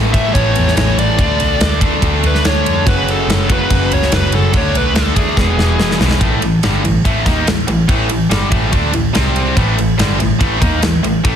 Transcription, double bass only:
Already playing: A1
0.35 A1
0.56 E2
0.76 A1
0.97 A1
1.18 D2
1.39 B1
1.60 D2
2.02 D2
2.23 D2
2.44 D2
2.65 F2
2.86 F#1
3.27 F#1
3.70 F#1
3.92 C#2
4.11 F#1
4.32 F#1
4.54 D2
4.72 B1
4.93 D2
5.37 E1
5.56 E1
5.78 E1
6.00 B1
6.21 A1
6.43 A1
6.63 G1
6.85 A1
7.05 A1
7.26 D#2
7.48 A1
7.67 A1
7.89 A1
8.10 A1
8.30 G1
8.51 A1
8.73 D2
8.94 A1
9.15 C2
9.56 A1
9.79 A1
9.99 G1
10.20 A1
10.40 A1
10.62 D#2
10.83 A1
11.04 A1
11.25 A1

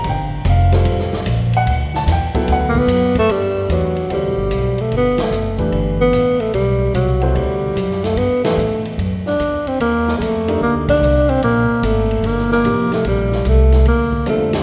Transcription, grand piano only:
0.09 G5
0.50 F5
0.72 G3 C4 F4 A4
1.57 F#5
1.96 A5
2.12 G5
2.34 F#3 B3 E4 A4
2.52 F#5
3.69 E3 A3 D4 G4 B4
4.10 B2 E4 F#4 A4 C5
5.58 E3 A3 D4 G4 B4
7.21 B2 E4 F#4 A4 C5
8.44 E3 A3 D4 G4 B4
10.48 D4 D#4 G4 A4 A#4
12.65 C3 F3 A#3 D#4 G4
14.26 D3 G3 C4 F4 A4

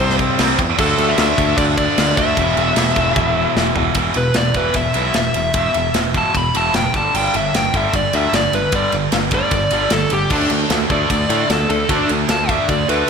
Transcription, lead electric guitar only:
Already playing: C5
0.80 A4
1.09 E5
1.58 D5
1.78 D5
2.17 E5
4.17 B4
4.36 D5
4.57 B4
4.76 E5
5.16 E5
6.18 A5
6.37 B5
6.57 A5
6.76 G5
6.97 A5
7.16 G5
7.36 E5
7.56 G5
7.76 E5
7.96 D5
8.16 E5
8.35 D5
8.55 B4
8.75 D5
9.35 D5
9.93 A4
10.13 G4
10.32 D4
10.92 D5
11.51 A4
11.71 A4
11.91 D4
12.30 A5
12.50 E5
12.70 D5
12.90 B4

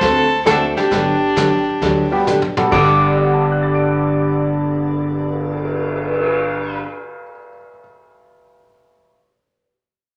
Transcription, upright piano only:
0.46 A3 C4 D4 F#4 A4
2.11 G3 B3 D4 F#4 G4
2.57 G3 B3 D4 F#4 A4
2.71 G2 D3 B3 A4
3.17 D5
3.25 F#5
3.33 A5
3.42 D6
3.52 F#6
3.63 A6
3.74 D7

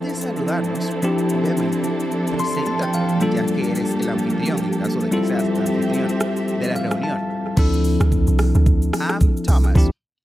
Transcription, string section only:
Already playing: F3 C4 D4 E4 A4
3.20 A#3 G4
5.12 C4 G4 E5

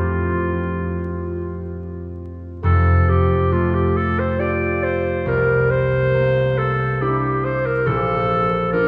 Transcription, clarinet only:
Already playing: F4
2.65 A4
3.09 G4
3.52 F4
3.74 G4
3.96 A4
4.19 C5
4.40 D5
4.83 C5
5.28 A#4
5.71 C5
6.58 A4
7.01 G4
7.44 C5
7.66 A#4
7.87 A4
8.72 A#4

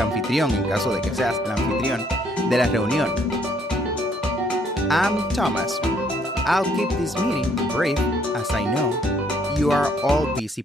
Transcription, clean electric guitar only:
0.11 F#4
0.38 A4
0.50 D4
0.65 B4
0.76 D5
0.90 D5
1.18 G4
1.30 D5
1.45 D5
1.57 E4
1.71 C5
1.83 E5
1.99 E5
2.11 E5
2.25 G4
2.37 G4
2.52 C5
2.64 D4
2.78 B4
2.91 D5
3.05 D5
3.32 G4
3.44 D5
3.59 D5
3.72 D4
3.86 A4
3.98 D5
4.12 D5
4.23 D5
4.38 F#4
4.50 F#4
4.65 A4
4.77 D4
4.91 B4
5.03 D5
5.17 D5
5.43 G4
5.55 D5
5.71 D5
5.83 E4
5.97 C5
6.10 E5
6.24 E5
6.36 E5
6.52 G4
6.63 G4
6.79 C5
6.90 muted clean electric guitar stroke
7.15 D5
7.30 D5
7.58 G4
7.70 D5
7.85 D5
7.97 D4
8.12 A4
8.24 D5
8.39 D5
8.50 D5
8.65 F#4
8.77 F#4
8.91 A4
9.05 D4
9.19 B4
9.30 D5
9.44 D5
9.71 G4
9.84 D5
9.98 D5
10.10 E4
10.24 C5

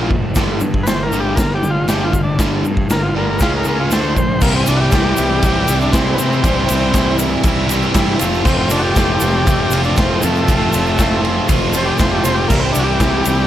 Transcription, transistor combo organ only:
0.83 B4
0.88 C5
1.03 A#4
1.20 G4
1.35 A#4
1.54 G4
1.70 F4
1.89 G4
2.04 F4
2.23 D4
2.91 A#4
3.02 F4
3.18 A#4
3.30 A#4
3.42 F4
3.56 A#4
3.68 A#4
3.80 F4
3.92 C5
4.17 C5
4.42 A#3
4.55 C4
4.68 D4
4.77 F#4
4.81 G4
5.81 D4
5.92 C4
6.14 B3
6.19 C4
8.45 C4
8.58 C4
8.71 D4
8.79 F#4
8.84 G4
9.85 D4
9.98 C4
10.21 G#3
10.25 A3
11.77 C5
11.85 G4
12.00 C5
12.11 G4
12.24 C5
12.35 G4
12.48 A#3
12.59 C4
12.72 D4
12.79 F#4
12.84 G4

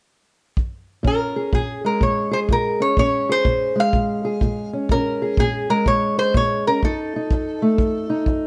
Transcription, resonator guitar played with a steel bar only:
1.07 A#4
1.55 G#4
1.86 A#4
2.03 C#5
2.33 C5
2.52 A#4
2.82 C#5
2.99 C#5
3.32 C5
3.80 F5
4.92 A#4
5.40 G#4
5.70 A#4
5.88 C#5
6.19 C5
6.37 C#5
6.67 A#4
6.85 A4

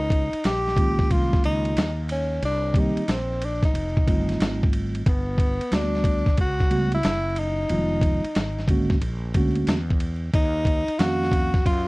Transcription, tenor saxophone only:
Already playing: D#4
0.46 G4
1.11 F4
1.45 D#4
2.12 C#4
2.45 D4
2.79 D#4
3.10 C4
3.45 D4
3.65 D#4
5.08 B3
5.74 D4
6.40 F#4
6.94 E4
7.40 D#4
10.35 D#4
10.99 F#4
11.66 F4

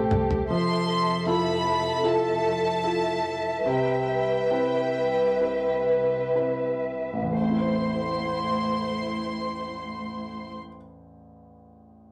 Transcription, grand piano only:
Already playing: A3 G4 A4 C5
0.50 F3
1.26 E4 F4 A4
2.03 E4 F4 A4
2.84 E4 F4 A4
3.66 C3
4.51 C4 E4 B4
5.41 C4 E4 B4
6.35 C4 E4 B4
7.13 A1
7.22 E2
7.32 A3
7.41 C4
7.51 E4
7.60 C5

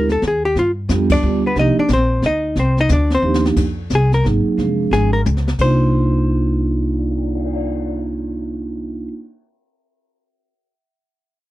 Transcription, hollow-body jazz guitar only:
Already playing: A#4
0.12 A4
0.28 G#4
0.45 G4
0.59 F4
1.12 D4 D5
1.46 B3 B4
1.59 D#4 D#5
1.79 D4 D5
1.93 C4 C5
2.26 D#4 D#5
2.59 C4 C5
2.80 D#4 D#5
2.92 D4 D5
3.14 C4 C5
3.95 G#4
4.14 A#4
4.93 G#4
5.13 A#4
5.61 C5

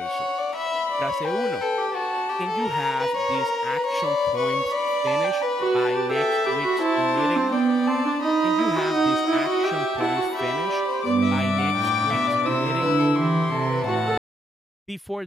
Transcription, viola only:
5.59 F#4
5.94 G4
6.12 A4
6.46 G4
6.64 F#4
6.81 E4
7.18 D4
7.36 C4
7.53 B3
7.88 C4
8.06 D4
8.22 D#4
8.59 E4
8.76 F#4
8.93 D#4
9.28 E4
9.46 F#4
9.64 G4
10.00 E4
10.17 F#4
10.34 G4
11.06 B3
11.41 D4
12.46 E4
13.87 F#4
14.06 A4

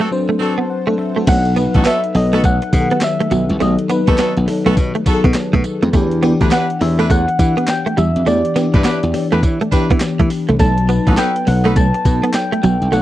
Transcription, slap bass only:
1.27 B1
1.75 A1
2.15 B1
2.44 B1
2.73 B2
3.31 B1
3.50 C2
3.61 B1
4.08 D#2
4.37 B1
4.66 B1
4.77 B2
5.06 muted slap bass stroke
5.24 B2
5.53 B2
5.83 F2
5.93 E2
6.41 D2
6.81 E2
7.10 E2
7.39 E3
7.98 E2
8.16 F2
8.27 E2
8.74 G2
9.03 E2
9.32 E2
9.43 E3
9.72 muted slap bass stroke
9.90 E3
10.20 E3
10.49 C2
10.60 B1
11.07 A1
11.47 B1
11.76 B1
12.05 B2
12.64 B1
12.82 C2
12.93 B1

